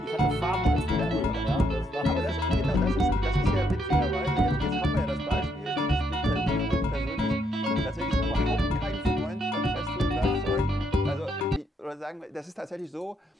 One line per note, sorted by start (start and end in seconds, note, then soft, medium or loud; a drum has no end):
0.00 0.85 F#4 medium
0.00 2.72 A4 medium
0.00 0.87 E5 medium
0.07 0.14 A4 medium
0.19 0.63 A1 medium
0.19 0.34 D4 medium
0.19 0.26 F#5 medium
0.19 high conga medium
0.19 low agogo medium
0.23 0.35 A3 soft
0.31 0.38 A4 medium
0.42 0.49 F#4 medium
0.53 0.61 F#4 medium
0.53 low agogo medium
0.64 0.88 D2 loud
0.64 0.79 D4 medium
0.64 0.72 F#5 medium
0.64 low conga medium
0.68 0.81 A3 medium
0.76 0.84 A4 medium
0.76 high conga medium
0.88 1.22 A1 medium
0.88 1.03 E3 medium
0.88 1.04 A3 medium
0.88 1.04 C#4 medium
0.88 0.95 E4 medium
0.88 2.73 E4 medium
0.88 2.74 C#5 medium
0.88 low agogo medium
0.99 1.07 A4 medium
1.11 1.26 C#4 medium
1.11 1.18 E5 medium
1.15 1.28 A3 medium
1.24 1.57 A1 medium
1.24 low agogo medium
1.34 1.42 E4 medium
1.47 1.54 E4 medium
1.47 high conga medium
1.56 1.81 A1 medium
1.56 1.73 A3 medium
1.56 1.71 C#4 medium
1.60 high conga medium
1.60 low conga medium
1.60 low agogo medium
1.70 1.77 A4 medium
1.93 2.01 A4 medium
2.03 2.49 E2 loud
2.03 2.20 A3 medium
2.03 2.18 C#4 medium
2.03 2.12 E5 medium
2.03 high conga medium
2.03 low agogo medium
2.16 2.24 A4 medium
2.29 2.36 E4 medium
2.39 2.47 E4 medium
2.39 low agogo medium
2.49 2.74 A1 medium
2.49 2.66 A3 medium
2.49 2.65 C#4 medium
2.49 2.59 E5 medium
2.53 low conga medium
2.64 2.71 A4 medium
2.64 high conga medium
2.74 3.08 G1 medium
2.74 2.89 F#3 medium
2.74 2.89 B3 medium
2.74 2.90 D4 medium
2.74 4.60 F#4 medium
2.74 4.61 G4 medium
2.74 4.60 B4 medium
2.74 muted clean electric guitar stroke medium
2.74 low agogo medium
2.87 2.94 G4 medium
2.97 3.14 B3 medium
2.97 3.12 D4 medium
2.97 3.07 F#5 medium
2.97 low conga medium
3.09 3.43 G1 medium
3.09 low agogo medium
3.23 3.30 F#4 medium
3.34 3.41 F#4 medium
3.34 high conga medium
3.43 3.67 G1 medium
3.43 3.60 B3 soft
3.43 3.58 D4 medium
3.43 3.53 G4 medium
3.43 high conga medium
3.43 low conga medium
3.43 low agogo medium
3.56 3.64 F#4 medium
3.70 low conga medium
3.80 3.87 G4 medium
3.90 4.36 D2 medium
3.90 4.07 B3 soft
3.90 4.05 D4 medium
3.90 3.98 F#5 medium
3.90 high conga medium
3.90 low agogo medium
4.02 4.10 G4 medium
4.13 4.21 F#4 medium
4.25 4.32 F#4 medium
4.25 high conga medium
4.25 low agogo medium
4.37 4.60 A1 medium
4.37 4.52 D4 medium
4.37 4.44 F#5 medium
4.37 low conga medium
4.42 4.54 B3 medium
4.48 4.56 G4 medium
4.48 high conga medium
4.60 4.94 D2 medium
4.60 4.76 F#3 medium
4.60 4.76 A3 medium
4.60 4.68 D4 medium
4.60 4.77 D4 medium
4.60 low agogo medium
4.72 4.80 F#4 medium
4.84 5.00 A3 soft
4.84 4.99 D4 medium
4.84 4.91 D5 medium
4.84 high conga medium
4.84 low conga medium
4.94 5.18 D2 medium
4.94 high conga medium
4.94 low agogo medium
5.08 5.16 D4 medium
5.20 5.27 D4 medium
5.31 5.87 D3 medium
5.31 5.47 A3 soft
5.31 5.38 F#4 medium
5.31 low conga medium
5.31 low agogo medium
5.42 5.50 D4 medium
5.42 high conga medium
5.66 5.74 F#4 medium
5.76 5.94 A3 soft
5.76 5.92 D4 medium
5.76 5.85 D5 medium
5.76 low agogo medium
5.89 6.23 D2 medium
5.89 5.97 F#4 medium
5.89 high conga medium
6.00 6.08 D4 medium
6.12 6.20 F#4 medium
6.12 low agogo medium
6.23 6.46 A#1 medium
6.23 6.40 A3 soft
6.23 6.39 D4 medium
6.23 6.32 D5 medium
6.23 low conga medium
6.36 6.43 F#4 medium
6.46 6.81 A1 loud
6.46 6.63 E3 medium
6.46 6.63 A3 medium
6.46 6.55 C#4 medium
6.46 low agogo medium
6.50 6.64 C#4 medium
6.59 6.67 E4 medium
6.70 6.86 C#4 medium
6.70 6.78 C#5 medium
6.70 high conga medium
6.70 low conga medium
6.75 6.88 A3 soft
6.82 7.05 A1 medium
6.82 high conga medium
6.82 low agogo medium
6.95 7.02 C#4 medium
7.07 7.14 C#4 medium
7.18 7.73 A2 medium
7.18 7.34 C#4 medium
7.18 7.26 E4 medium
7.18 low agogo medium
7.23 7.35 A3 soft
7.30 7.37 C#4 medium
7.30 high conga medium
7.53 7.61 E4 medium
7.64 7.81 C#4 medium
7.64 7.72 C#5 medium
7.64 low agogo medium
7.71 7.82 A3 soft
7.76 8.10 A1 medium
7.76 7.84 E4 medium
7.76 high conga medium
8.00 8.07 C#4 medium
8.00 low agogo medium
8.11 8.34 A1 medium
8.11 8.19 C#5 medium
8.11 low conga medium
8.16 8.30 A3 soft
8.16 8.28 C#4 medium
8.23 8.30 E4 medium
8.35 8.69 A1 loud
8.35 8.51 A3 medium
8.35 8.42 D4 medium
8.35 low agogo medium
8.39 8.52 D4 medium
8.39 8.52 F#4 medium
8.46 8.54 F#4 medium
8.58 8.66 D5 medium
8.58 muted nylon-string guitar stroke medium
8.58 high conga medium
8.58 low conga medium
8.63 8.76 D4 soft
8.70 8.93 A1 medium
8.70 high conga medium
8.70 low agogo medium
8.82 8.90 D4 medium
8.93 9.01 D4 medium
9.05 9.61 A2 medium
9.05 9.13 F#4 medium
9.05 9.21 F#4 medium
9.05 low conga medium
9.05 low agogo medium
9.09 9.22 D4 soft
9.17 9.24 D4 medium
9.17 high conga medium
9.41 9.48 F#4 medium
9.52 9.61 D5 medium
9.52 low agogo medium
9.57 9.69 D4 soft
9.64 9.98 A1 medium
9.64 9.71 F#4 medium
9.64 high conga medium
9.76 9.83 D4 medium
9.87 9.96 D4 medium
9.87 low agogo medium
10.00 10.21 A1 medium
10.00 10.15 D4 soft
10.00 10.07 D5 medium
10.00 muted nylon-string guitar stroke medium
10.00 low conga medium
10.10 10.18 F#4 medium
10.22 10.56 G1 medium
10.22 10.37 B3 medium
10.22 10.31 B3 medium
10.22 10.38 D4 medium
10.22 10.38 G4 medium
10.22 low conga medium
10.22 low agogo medium
10.35 10.42 G4 medium
10.46 10.62 G4 medium
10.46 10.54 D5 medium
10.46 low conga soft
10.51 10.63 D4 soft
10.57 10.80 G1 medium
10.57 high conga medium
10.57 low agogo medium
10.69 10.77 D4 medium
10.81 10.88 D4 medium
10.93 11.49 G2 medium
10.93 11.08 G4 medium
10.93 11.00 B4 medium
10.93 low conga medium
10.93 low agogo medium
10.97 11.10 D4 soft
11.05 11.13 D4 medium
11.05 high conga medium
11.28 11.36 G4 medium
11.40 11.55 G4 soft
11.40 muted clean electric guitar stroke medium
11.40 low agogo medium
11.44 11.56 D4 soft
11.51 11.56 G1 medium
11.51 11.56 G4 medium
11.51 high conga medium